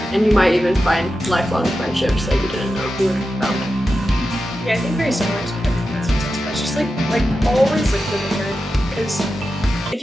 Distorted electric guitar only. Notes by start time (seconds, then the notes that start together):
0.10 D#3 A#3
0.32 D#3 A#3
0.55 D#3 A#3
0.76 F2 C3 F3
0.98 F2 C3
1.20 F2 C3
1.42 F2 C3
1.64 F2 C3 F3
1.87 F2 C3
2.10 F2 C3
2.31 C3 G3 C4
2.54 C3 G3
2.76 C3 G3 C4
2.99 C3 G3
3.21 C3 G3
3.42 C3 G3 C4
3.65 C3 G3
3.87 C3 G3
4.10 A#2 F3 A#3
4.31 A#2 F3 A#3
4.55 A#2 F3
4.77 A#2 F3
4.99 A#2 F3
5.21 A#2 F3 A#3
5.44 A#2 F3
5.65 A#2 F3
5.87 A#2 F3
6.09 D3 A3 D4
6.32 D3 A3 D4
6.53 D3 A3
6.76 D3 A3
6.98 D3 A3 D4
7.20 D3 A3
7.42 D3 A3
7.64 D3 A3
7.85 G2 D3 G3
9.63 A#2 F3 A#3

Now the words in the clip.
And you might even find lifelong friendships that you didn't know you would have found. Yeah, I think very similar to everything that's been said so far. Just like like always look for the good, because if